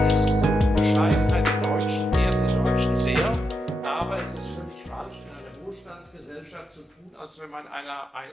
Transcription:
0.00 0.72 G#1 medium
0.00 0.38 G#3 medium
0.00 0.38 D#4 medium
0.00 0.39 A#4 medium
0.00 0.39 B4 medium
0.00 0.40 F#5 medium
0.10 closed hi-hat medium
0.10 shaker soft
0.27 closed hi-hat soft
0.27 shaker soft
0.41 0.72 G#3 medium
0.41 0.73 D#4 medium
0.41 0.73 A#4 medium
0.41 0.73 B4 medium
0.41 0.74 G#5 medium
0.41 low conga medium
0.41 shaker medium
0.61 kick medium
0.61 closed hi-hat soft
0.61 shaker soft
0.75 2.08 G#2 medium
0.75 1.07 G#3 medium
0.75 1.07 D#4 medium
0.75 1.07 A#4 medium
0.75 1.08 B4 medium
0.75 1.08 F#5 medium
0.75 closed hi-hat medium
0.75 shaker soft
0.95 closed hi-hat soft
0.95 shaker soft
1.09 1.58 G#3 medium
1.09 1.58 D#4 medium
1.09 1.58 A#4 medium
1.09 1.59 B4 medium
1.09 1.59 F#5 medium
1.09 kick loud
1.09 low conga medium
1.09 shaker medium
1.29 kick medium
1.29 closed hi-hat soft
1.29 shaker soft
1.46 clap medium
1.46 closed hi-hat medium
1.46 shaker soft
1.61 2.08 G#3 medium
1.61 2.09 D#4 medium
1.61 2.09 A#4 medium
1.61 2.10 B4 medium
1.61 2.10 F#5 medium
1.61 closed hi-hat soft
1.61 shaker soft
1.80 shaker medium
1.98 shaker soft
2.12 3.44 B1 medium
2.12 2.60 B3 medium
2.12 2.60 F#4 medium
2.12 2.61 A#4 medium
2.12 2.61 C#5 medium
2.12 2.61 D#5 loud
2.12 kick loud
2.12 closed hi-hat medium
2.12 shaker soft
2.32 closed hi-hat soft
2.32 shaker soft
2.48 shaker medium
2.64 3.11 B3 medium
2.64 3.11 F#4 medium
2.64 3.12 A#4 medium
2.64 3.12 C#5 medium
2.64 3.13 D#5 medium
2.64 shaker soft
2.82 closed hi-hat medium
2.82 shaker soft
3.00 closed hi-hat soft
3.00 shaker soft
3.14 3.45 B3 medium
3.14 3.45 F#4 medium
3.14 3.46 A#4 medium
3.14 3.46 C#5 medium
3.14 3.47 F#5 medium
3.14 clap medium
3.14 low conga medium
3.14 shaker medium
3.33 kick medium
3.33 closed hi-hat soft
3.33 shaker soft
3.49 3.80 B3 medium
3.49 3.80 F#4 medium
3.49 3.81 A#4 medium
3.49 3.81 C#5 medium
3.49 3.81 D#5 medium
3.49 closed hi-hat medium
3.49 shaker soft
3.68 closed hi-hat soft
3.68 low conga medium
3.68 shaker soft
3.82 4.30 B3 medium
3.82 4.31 F#4 medium
3.82 4.31 A#4 medium
3.82 4.32 C#5 medium
3.82 4.32 D#5 medium
3.82 shaker medium
4.01 4.51 B1 medium
4.01 closed hi-hat soft
4.01 shaker soft
4.19 clap medium
4.19 closed hi-hat medium
4.19 shaker soft
4.34 4.81 B3 medium
4.34 4.82 F#4 medium
4.34 4.82 A#4 medium
4.34 4.83 C#5 medium
4.34 4.83 G#5 medium
4.34 closed hi-hat soft
4.34 shaker soft
4.51 4.66 D#2 medium
4.51 shaker medium
4.70 shaker soft
4.84 6.17 B1 medium
4.84 5.33 B3 medium
4.84 5.33 F#4 medium
4.84 5.34 A#4 medium
4.84 5.34 C#5 medium
4.84 5.34 D#5 medium
4.84 kick loud
4.84 closed hi-hat medium
4.84 shaker soft
5.04 closed hi-hat soft
5.04 shaker soft
5.20 shaker medium
5.36 5.83 B3 medium
5.36 5.84 F#4 medium
5.36 5.84 A#4 medium
5.36 5.84 C#5 medium
5.36 5.85 D#5 medium
5.36 closed hi-hat soft
5.36 shaker soft
5.54 closed hi-hat medium
5.54 shaker soft
5.72 closed hi-hat soft
5.72 shaker soft
5.86 6.17 B3 medium
5.86 6.18 F#4 medium
5.86 6.18 A#4 medium
5.86 6.19 C#5 medium
5.86 6.19 F#5 medium
5.86 low conga medium
5.86 shaker medium
6.06 kick medium
6.06 closed hi-hat soft
6.06 shaker soft
6.20 7.53 F#1 medium
6.20 6.52 B3 medium
6.20 6.53 F#4 medium
6.20 6.53 A#4 medium
6.20 6.53 C#5 medium
6.20 6.54 D#5 medium
6.20 closed hi-hat medium
6.20 shaker soft
6.40 closed hi-hat soft
6.40 shaker soft
6.55 7.03 B3 medium
6.55 7.03 F#4 medium
6.55 7.04 A#4 medium
6.55 7.04 C#5 medium
6.55 7.05 D#5 medium
6.55 kick medium
6.55 low conga medium
6.55 shaker medium
6.74 kick medium
6.74 closed hi-hat soft
6.74 shaker soft
6.90 clap medium
6.90 closed hi-hat medium
6.90 shaker soft
7.07 7.54 B3 medium
7.07 7.54 F#4 medium
7.07 7.55 A#4 medium
7.07 7.55 C#5 medium
7.07 7.55 G#5 medium
7.07 closed hi-hat soft
7.07 shaker soft
7.24 shaker medium
7.42 shaker soft

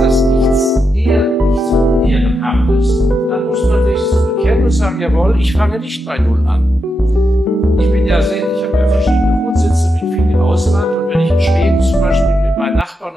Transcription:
0.00 0.56 F1 medium
0.00 0.42 C4 loud
0.00 0.43 F4 loud
0.00 0.43 G4 loud
0.00 0.45 A4 medium
0.00 0.46 E5 loud
0.42 0.74 C4 medium
0.42 0.75 F4 medium
0.42 0.75 G4 medium
0.42 0.76 A4 medium
0.46 0.76 E5 medium
0.76 0.94 G1 loud
0.93 1.20 D2 medium
1.06 1.62 B3 medium
1.06 1.63 E4 medium
1.06 1.63 G4 medium
1.06 1.64 A4 medium
1.10 1.64 D5 medium
1.40 1.54 G1 medium
1.40 1.55 B5 medium
1.58 1.71 G5 medium
1.70 1.99 F1 medium
1.70 1.99 B3 medium
1.70 1.99 E4 medium
1.70 2.00 G4 medium
1.70 2.00 A4 medium
1.70 2.02 E5 medium
1.75 2.01 B4 medium
2.04 2.31 G1 loud
2.04 2.95 E3 medium
2.04 2.95 A3 soft
2.04 2.95 B3 medium
2.53 2.65 B1 medium
2.68 2.95 A1 loud
2.68 2.90 G4 medium
2.89 3.08 A4 medium
3.00 3.14 G1 loud
3.11 3.32 B4 medium
3.32 3.53 A4 medium
3.54 3.72 B4 medium
3.63 3.90 B1 medium
3.74 3.95 B4 medium
3.95 4.02 D2 soft
3.95 4.14 A4 medium
4.12 4.24 D2 medium
4.16 4.38 A4 medium
4.37 4.67 G4 medium
4.44 4.56 B1 medium
4.57 4.86 C2 medium
4.57 5.01 E3 medium
4.57 5.02 B3 medium
4.57 5.02 D4 medium
5.08 5.20 B1 medium
5.23 5.50 B1 loud
5.55 5.69 D2 medium
6.18 6.52 D2 medium
6.50 6.77 C2 medium
6.83 7.15 F#4 medium
6.99 7.15 A1 medium
7.13 7.41 B1 loud
7.13 7.47 G4 medium
7.45 8.37 G3 medium
7.45 8.37 A3 soft
7.45 8.38 D#4 medium
7.45 7.76 A4 medium
7.63 7.75 D2 medium
7.77 8.05 B1 medium
7.77 8.11 B4 medium
8.09 8.24 A1 medium
8.09 8.43 D5 medium
8.42 8.75 B4 medium
8.73 9.01 C2 loud
8.73 8.81 D#5 loud
8.91 9.06 D5 medium
9.06 9.20 B1 medium
9.06 9.66 A3 medium
9.06 9.67 C4 medium
9.06 9.67 D#4 medium
9.06 9.98 F#5 loud
9.23 9.35 A1 medium
9.55 9.67 D#2 medium
9.70 9.97 E2 medium
10.02 10.44 G3 medium
10.02 10.45 D4 medium
10.02 10.45 F#4 medium
10.18 10.31 D2 medium
10.33 10.61 E2 medium
10.33 10.67 B4 medium
10.66 10.80 E2 medium
10.66 10.81 A4 medium
10.83 11.26 B4 medium
11.15 11.27 E3 medium
11.30 11.44 E2 medium
11.30 11.37 D5 medium
11.47 11.59 E2 medium
11.47 11.61 G5 medium
11.61 11.76 D2 medium
11.61 12.04 F#3 medium
11.61 12.04 C4 soft
11.61 12.05 E4 medium
11.61 11.94 E5 medium
11.79 11.91 C2 medium
11.93 12.08 E1 medium
11.93 12.01 D5 medium
12.10 12.23 F#1 medium
12.10 12.70 E5 loud
12.25 12.52 G1 loud
12.56 12.81 A3 medium
12.56 12.81 B3 soft
12.56 12.81 E4 medium
12.74 12.81 B1 medium

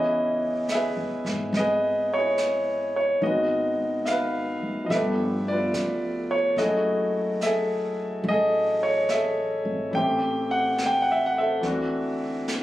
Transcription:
0.00 0.92 C#2 medium
0.00 3.20 E3 soft
0.00 3.21 B3 soft
0.00 3.22 C#4 soft
0.00 2.16 E4 medium
0.00 0.73 G#4 soft
0.00 0.73 B4 soft
0.00 0.67 D#5 medium
0.69 1.57 E5 medium
0.69 snare soft
0.69 hi-hat pedal soft
0.74 1.58 G#4 medium
0.74 1.57 B4 medium
0.97 1.23 E2 soft
1.25 1.51 G#2 medium
1.25 snare soft
1.53 3.17 G#1 medium
1.53 brush sweep soft
1.53 snare soft
1.57 2.17 G#4 medium
1.57 3.20 B4 medium
1.57 2.08 D#5 medium
2.14 3.21 E4 soft
2.14 2.95 C#5 medium
2.18 3.22 G#4 soft
2.38 snare soft
2.38 hi-hat pedal soft
2.96 3.21 C#5 medium
3.22 4.58 G#1 medium
3.22 4.90 D#3 soft
3.22 4.90 G#3 soft
3.22 4.90 B3 soft
3.22 3.25 F#4 soft
3.22 4.04 D#5 medium
3.22 brush sweep soft
3.26 4.88 F#4 soft
3.26 4.10 B4 soft
4.06 4.08 E5 medium
4.06 4.88 F5 medium
4.06 snare soft
4.06 hi-hat pedal soft
4.12 4.88 B4 medium
4.62 muted upright bass stroke soft
4.84 6.55 F3 soft
4.84 4.90 D#5 medium
4.89 5.70 G1 medium
4.89 6.56 A3 soft
4.89 6.59 B3 soft
4.89 5.48 E5 medium
4.89 brush sweep soft
4.89 snare soft
4.94 6.61 G4 medium
4.94 6.56 A4 medium
4.94 5.50 B4 medium
5.48 6.56 B4 medium
5.48 6.34 D5 medium
5.53 6.57 F4 soft
5.74 6.54 C#2 medium
5.74 snare soft
5.74 hi-hat pedal soft
6.31 6.59 C#5 medium
6.56 8.20 F#1 medium
6.56 9.93 F#3 medium
6.56 9.91 A3 soft
6.56 9.94 E4 soft
6.56 9.94 F#4 medium
6.56 7.44 D#5 medium
6.56 brush sweep soft
6.56 snare soft
6.61 7.44 G#4 medium
6.61 7.44 A4 soft
7.41 8.22 E5 medium
7.41 snare soft
7.41 hi-hat pedal soft
7.45 8.29 G#4 medium
7.45 8.30 A4 medium
8.24 9.61 A1 medium
8.24 brush sweep soft
8.29 9.12 G#4 medium
8.29 9.12 A4 medium
8.29 8.85 D#5 medium
8.83 9.08 C#5 medium
9.09 9.90 E5 medium
9.09 snare soft
9.09 hi-hat pedal soft
9.14 9.92 G#4 soft
9.14 9.92 A4 medium
9.65 9.91 G#1 medium
9.91 11.59 A1 medium
9.91 11.59 E3 soft
9.91 11.63 A3 soft
9.91 11.61 C4 soft
9.91 10.53 G5 medium
9.91 brush sweep soft
9.97 11.65 G4 soft
9.97 11.39 C5 medium
9.97 11.10 E5 medium
10.51 10.88 F#5 medium
10.78 snare soft
10.78 hi-hat pedal soft
10.86 10.98 G5 medium
11.02 11.12 F#5 medium
11.12 11.23 E5 medium
11.26 11.37 F#5 medium
11.38 12.62 A4 medium
11.38 12.62 C5 soft
11.38 12.46 E5 medium
11.61 12.62 D2 medium
11.61 12.62 E3 soft
11.61 12.62 C4 soft
11.61 12.62 D4 soft
11.61 brush sweep soft
11.61 snare soft
11.66 12.62 F#4 medium
12.48 snare soft
12.48 hi-hat pedal soft

